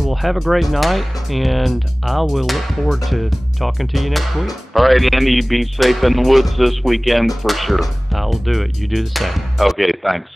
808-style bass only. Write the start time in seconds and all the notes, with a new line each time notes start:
0.00 F#1
0.62 F#1
1.03 A#1
1.45 F#1
1.66 B1
2.70 B1
3.12 B1
3.32 B1
3.95 B1
4.78 B1
4.99 F#1
6.03 F#1
6.45 F#1
7.70 F#1
8.12 F#1
8.32 B1
9.36 B1